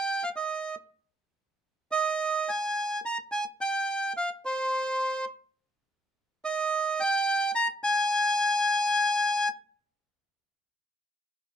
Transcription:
0.00 0.23 G5 medium
0.24 0.29 F5 medium
0.36 0.75 D#5 medium
1.92 2.49 D#5 medium
2.49 3.00 G#5 medium
3.06 3.18 A#5 medium
3.32 3.44 G#5 medium
3.61 4.13 G5 medium
4.17 4.30 F5 medium
4.45 5.25 C5 medium
6.45 7.01 D#5 medium
7.00 7.51 G5 loud
7.55 7.68 A#5 loud
7.84 9.48 G#5 loud

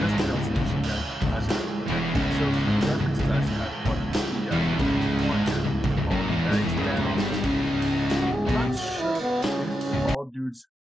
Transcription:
0.00 0.16 G#2 medium
0.00 7.40 C#3 medium
0.00 7.40 E3 medium
0.00 0.16 G#3 loud
0.00 7.40 C#4 medium
0.04 0.16 G#1 loud
0.18 0.35 C#1 medium
0.18 0.35 C#2 medium
0.18 snare loud
0.18 crash medium
0.36 0.55 C#1 medium
0.36 0.55 C#2 medium
0.56 0.68 C#1 medium
0.56 0.70 C#2 medium
0.56 kick medium
0.56 crash medium
0.69 1.00 C#1 medium
0.69 0.96 C#2 medium
0.83 crash loud
1.22 1.48 C#1 medium
1.22 1.44 C#2 medium
1.22 kick medium
1.22 crash medium
1.49 snare loud
1.49 crash medium
1.88 2.14 E1 medium
1.88 2.14 E2 loud
1.88 2.15 E3 loud
1.88 crash medium
2.15 2.64 C#1 loud
2.15 2.66 C#2 loud
2.15 2.67 C#3 loud
2.15 kick loud
2.15 crash medium
2.54 crash medium
2.67 2.80 G#1 loud
2.67 2.81 G#2 loud
2.67 2.81 G#3 loud
2.81 2.99 C#1 medium
2.81 2.99 C#2 medium
2.81 snare loud
2.81 crash medium
3.00 3.19 C#1 medium
3.00 3.20 C#2 medium
3.19 3.33 C#1 medium
3.19 3.33 C#2 medium
3.19 kick medium
3.19 crash medium
3.34 3.65 C#1 medium
3.34 3.59 C#2 medium
3.47 crash medium
3.85 4.11 C#1 medium
3.85 4.08 C#2 medium
3.85 kick medium
3.85 crash medium
4.13 snare loud
4.13 crash medium
4.52 4.78 E1 medium
4.52 4.78 E2 loud
4.52 4.79 E3 loud
4.52 crash medium
4.78 5.28 C#1 loud
4.78 5.30 C#2 loud
4.78 5.31 C#3 loud
4.78 kick loud
4.78 crash medium
5.00 snare soft
5.19 crash medium
5.32 5.44 G#1 medium
5.32 5.45 G#2 medium
5.32 5.45 G#3 loud
5.45 5.63 C#1 medium
5.45 5.64 C#2 medium
5.45 snare loud
5.45 crash medium
5.65 5.83 C#1 medium
5.65 5.82 C#2 medium
5.84 5.97 C#1 medium
5.84 5.96 C#2 medium
5.84 kick loud
5.84 crash medium
5.97 6.11 C#1 medium
5.97 6.10 C#2 medium
6.10 6.29 F#1 medium
6.10 6.29 F#2 loud
6.10 6.29 F#3 loud
6.10 kick medium
6.30 6.49 E1 loud
6.30 6.49 E2 medium
6.30 6.49 E3 medium
6.50 6.64 G#1 loud
6.50 6.63 G#2 medium
6.50 6.63 G#3 loud
6.50 snare medium
6.64 6.78 E1 loud
6.64 6.77 E2 medium
6.64 6.77 E3 loud
6.77 7.14 C#1 loud
6.77 7.15 C#2 medium
6.77 7.15 C#3 loud
6.77 mid tom medium
6.97 mid tom medium
7.17 7.42 G1 medium
7.17 7.43 G2 loud
7.17 7.44 G3 loud
7.17 snare loud
7.32 snare medium
7.44 8.25 C#1 medium
7.44 8.28 C#2 loud
7.44 10.15 C#3 medium
7.44 8.29 C#3 medium
7.44 10.15 G#3 medium
7.44 10.15 C#4 medium
7.44 kick loud
7.44 ride medium
7.82 ride medium
8.10 8.35 F#4 medium
8.10 snare loud
8.10 ride medium
8.29 8.48 C#1 medium
8.29 8.47 C#2 medium
8.34 8.58 G#4 medium
8.47 8.62 B1 loud
8.47 8.61 B2 medium
8.47 8.61 B3 loud
8.47 kick loud
8.47 ride medium
8.57 8.78 G4 medium
8.77 9.01 F#4 medium
8.77 ride loud
8.99 9.20 E4 loud
9.15 ride medium
9.21 9.45 B3 medium
9.42 9.64 C#4 loud
9.42 snare loud
9.42 ride loud
9.66 10.15 C#4 loud
9.81 ride medium
9.93 10.08 C#1 medium
9.93 10.06 C#2 medium
10.07 10.15 C#1 loud
10.07 10.15 C#2 medium
10.07 10.15 C#3 loud
10.07 kick loud
10.07 ride loud

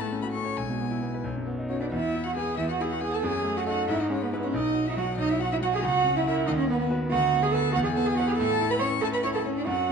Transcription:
0.00 0.55 A2 medium
0.00 0.19 A3 medium
0.00 0.09 A3 medium
0.00 0.22 A5 medium
0.12 0.30 C#4 medium
0.22 0.27 B3 medium
0.22 0.41 F#4 medium
0.22 0.27 B5 medium
0.33 0.44 C#4 medium
0.33 0.53 A4 medium
0.33 0.58 C#6 medium
0.45 0.56 C#5 medium
0.57 1.23 B1 medium
0.57 1.23 G#3 medium
0.57 1.25 G#5 medium
0.70 0.87 B2 medium
0.81 0.98 B3 medium
0.91 1.09 E4 medium
1.02 1.20 B3 medium
1.14 1.25 B4 medium
1.24 1.90 B1 medium
1.36 1.54 F#2 soft
1.47 1.65 B3 medium
1.59 1.77 D#4 medium
1.69 1.80 C#4 medium
1.69 1.88 F#4 medium
1.69 1.80 C#5 medium
1.80 1.85 D4 medium
1.80 1.92 B4 medium
1.80 1.85 D5 medium
1.91 2.56 E2 medium
1.91 2.24 E4 loud
1.91 2.25 E5 medium
2.15 2.50 E4 medium
2.23 2.36 F#4 medium
2.23 2.35 F#5 medium
2.36 2.71 B3 medium
2.36 2.58 G#4 loud
2.36 2.56 G#5 loud
2.57 3.21 E2 medium
2.57 2.69 E4 loud
2.57 2.68 E5 medium
2.69 2.83 F#4 loud
2.69 2.73 F#5 medium
2.80 3.15 E4 medium
2.80 2.94 G#4 loud
2.80 2.85 G#5 medium
2.90 3.02 F#4 loud
2.90 3.02 F#5 medium
3.01 3.23 B3 medium
3.01 3.17 G#4 loud
3.01 3.12 G#5 medium
3.13 3.26 A4 loud
3.13 3.22 A5 medium
3.23 3.87 F#2 medium
3.23 3.59 G#4 loud
3.23 3.55 G#5 loud
3.44 3.80 A3 medium
3.56 3.68 F#4 loud
3.56 3.66 F#5 medium
3.66 3.87 D#4 medium
3.66 3.89 F#4 loud
3.66 3.87 A4 medium
3.66 3.87 F#5 loud
3.88 4.52 G#2 medium
3.88 4.00 E4 loud
3.88 4.01 E5 medium
4.00 4.06 D#4 loud
4.00 4.10 D#5 medium
4.10 4.45 G#3 medium
4.10 4.14 C#4 loud
4.10 4.23 C#5 medium
4.22 4.33 B3 medium
4.22 4.32 B4 medium
4.32 4.47 B3 loud
4.32 4.52 E4 medium
4.32 4.37 B4 medium
4.32 4.53 B4 medium
4.43 4.56 C#4 loud
4.43 4.47 C#5 medium
4.54 5.16 B1 medium
4.54 4.86 D#4 loud
4.54 4.88 D#5 loud
4.74 5.10 F#4 medium
4.87 4.97 E4 loud
4.87 4.99 E5 medium
4.97 5.32 F#3 medium
4.97 5.05 F#4 loud
4.97 5.17 F#5 loud
5.17 5.81 B1 medium
5.17 5.33 D#4 loud
5.17 5.31 D#5 loud
5.29 5.42 E4 loud
5.29 5.42 E5 medium
5.39 5.75 F#4 medium
5.39 5.46 F#4 loud
5.39 5.51 F#5 loud
5.52 5.57 E4 loud
5.52 5.56 E5 loud
5.61 5.83 F#3 medium
5.61 5.73 F#4 loud
5.61 5.67 F#5 loud
5.73 5.79 G#4 loud
5.73 5.86 G#5 medium
5.84 6.45 C#2 medium
5.84 6.15 F#4 loud
5.84 6.18 F#5 loud
6.05 6.39 C#4 medium
6.17 6.21 E4 loud
6.17 6.27 E5 loud
6.27 6.48 E4 loud
6.27 6.46 E4 medium
6.27 6.46 A#4 medium
6.27 6.36 E5 loud
6.47 7.10 D#2 medium
6.47 6.57 D#4 loud
6.47 6.52 D#5 loud
6.57 6.68 C#4 loud
6.57 6.69 C#5 medium
6.69 6.78 B3 loud
6.69 7.04 B3 medium
6.69 6.80 B4 medium
6.79 6.83 B3 loud
6.79 6.91 B4 medium
6.90 7.09 F#4 medium
6.90 7.10 B4 medium
7.10 7.73 D2 loud
7.10 7.44 F#4 loud
7.10 7.41 F#5 loud
7.33 7.67 B3 medium
7.42 7.53 G#4 loud
7.42 7.47 G#5 loud
7.51 7.73 F#4 medium
7.51 7.72 A4 loud
7.51 7.73 B4 medium
7.51 7.74 A5 loud
7.72 8.37 E2 medium
7.72 7.77 F#4 loud
7.72 7.79 F#5 loud
7.84 7.88 G#4 loud
7.84 7.98 G#5 medium
7.93 8.30 B3 medium
7.93 8.07 A4 loud
7.93 8.08 A5 loud
8.06 8.17 G#4 loud
8.06 8.19 G#5 medium
8.16 8.37 E4 medium
8.16 8.27 F#4 loud
8.16 8.37 B4 medium
8.16 8.29 F#5 loud
8.27 8.32 G#4 loud
8.27 8.38 G#5 medium
8.37 9.01 A2 loud
8.37 8.69 A4 loud
8.37 8.72 A5 loud
8.61 8.94 E4 medium
8.70 8.75 B4 loud
8.70 8.83 B5 loud
8.79 9.16 C#4 medium
8.79 8.87 C#5 loud
8.79 9.02 C#6 loud
9.01 9.64 A2 medium
9.01 9.06 A4 loud
9.01 9.08 A5 loud
9.13 9.23 B4 loud
9.13 9.18 B5 loud
9.23 9.58 E4 medium
9.23 9.29 C#5 loud
9.23 9.27 C#6 loud
9.34 9.39 A4 loud
9.34 9.44 A5 medium
9.45 9.59 C#4 loud
9.45 9.67 C#4 medium
9.45 9.50 C#5 medium
9.57 9.68 D4 loud
9.57 9.66 D5 medium
9.66 9.92 F#2 medium
9.66 9.92 F#4 loud
9.66 9.92 F#5 loud

